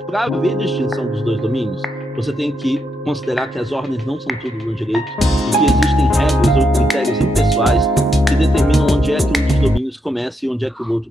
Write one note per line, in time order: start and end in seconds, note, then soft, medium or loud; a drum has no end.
0.00 0.26 C#3 medium
0.00 0.27 C4 medium
0.00 0.28 D#4 medium
0.00 0.30 G#4 medium
0.00 5.23 C5 medium
0.00 0.29 F5 medium
0.17 closed hi-hat soft
0.17 cabasa medium
0.27 5.15 C#3 medium
0.27 5.17 C4 medium
0.27 5.17 D#4 medium
0.31 5.18 F4 medium
0.31 5.19 G#4 medium
0.31 closed hi-hat soft
0.31 cabasa medium
0.47 cabasa soft
0.78 closed hi-hat soft
0.78 cabasa medium
0.92 finger snap medium
0.92 closed hi-hat soft
0.92 cabasa soft
1.08 cabasa soft
1.39 closed hi-hat soft
1.39 cabasa medium
1.54 closed hi-hat soft
1.54 cabasa medium
1.70 cabasa soft
1.84 finger snap medium
2.01 closed hi-hat soft
2.01 cabasa medium
2.15 closed hi-hat soft
2.15 cabasa medium
2.31 cabasa soft
2.62 closed hi-hat soft
2.62 cabasa medium
2.76 closed hi-hat soft
2.76 cabasa medium
2.92 cabasa soft
3.23 closed hi-hat soft
3.23 cabasa medium
3.38 finger snap medium
3.38 closed hi-hat soft
3.38 cabasa medium
3.54 cabasa soft
3.84 closed hi-hat soft
3.84 cabasa medium
3.99 closed hi-hat soft
3.99 cabasa medium
4.15 cabasa soft
4.30 finger snap medium
4.46 closed hi-hat soft
4.46 cabasa medium
4.60 closed hi-hat soft
4.60 cabasa soft
4.76 cabasa soft
4.95 5.54 A#5 medium
5.07 closed hi-hat soft
5.07 cabasa medium
5.18 5.33 C#2 medium
5.18 6.08 G#3 medium
5.18 6.09 C4 medium
5.18 kick loud
5.18 closed hi-hat soft
5.18 crash loud
5.18 cabasa soft
5.23 6.11 D#4 medium
5.23 6.12 F4 medium
5.38 cabasa soft
5.52 6.48 G#5 medium
5.52 high bongo medium
5.52 cabasa medium
5.68 6.06 C#2 medium
5.68 closed hi-hat medium
5.68 low conga medium
5.68 cabasa soft
5.83 finger snap medium
5.83 closed hi-hat soft
5.83 cabasa soft
5.98 cabasa soft
6.10 6.83 C#2 medium
6.10 7.61 G#3 medium
6.10 7.62 C4 medium
6.10 kick loud
6.10 cabasa medium
6.15 7.64 D#4 medium
6.15 7.65 G#4 loud
6.29 closed hi-hat medium
6.29 cabasa soft
6.44 6.76 F5 medium
6.44 kick loud
6.44 closed hi-hat soft
6.44 low conga medium
6.44 cabasa soft
6.60 cabasa soft
6.75 7.07 F5 medium
6.75 high bongo medium
6.75 cabasa medium
6.90 finger snap medium
6.90 closed hi-hat medium
6.90 cabasa soft
7.05 7.38 D#5 medium
7.05 closed hi-hat soft
7.05 cabasa soft
7.21 low conga medium
7.21 cabasa soft
7.36 7.47 G#1 loud
7.36 9.78 F5 medium
7.36 cabasa medium
7.52 closed hi-hat soft
7.52 cabasa soft
7.63 7.77 C#2 medium
7.63 8.53 G#3 medium
7.63 8.54 C4 medium
7.63 kick loud
7.63 closed hi-hat soft
7.63 cabasa soft
7.68 8.55 D#4 medium
7.68 8.57 F4 medium
7.82 cabasa soft
7.97 high bongo medium
7.97 low conga medium
7.97 cabasa medium
8.13 8.51 C#2 medium
8.13 closed hi-hat medium
8.13 cabasa soft
8.27 finger snap medium
8.27 closed hi-hat soft
8.27 cabasa soft
8.43 cabasa soft
8.54 8.80 C#2 medium
8.54 9.78 G#3 medium
8.54 9.78 C4 medium
8.54 kick loud
8.54 cabasa medium
8.59 9.78 D#4 medium
8.59 9.78 A#4 medium
8.74 closed hi-hat medium
8.74 low conga medium
8.74 cabasa soft
8.88 9.00 C#2 medium
8.88 kick loud
8.88 closed hi-hat soft
8.88 high bongo medium
8.88 cabasa soft
9.05 cabasa soft
9.19 kick loud
9.19 high bongo medium
9.19 cabasa medium
9.35 9.66 C#2 loud
9.35 finger snap medium
9.35 closed hi-hat medium
9.35 cabasa soft
9.50 closed hi-hat soft
9.50 low conga medium
9.50 cabasa soft
9.66 9.76 G#1 loud
9.66 cabasa soft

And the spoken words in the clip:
Para haver distinção dos dois domínios, você tem que considerar que as ordens não são tudo no direito e que existem regras ou critérios impessoais que determinam onde é que um dos domínios começa e onde é que o outro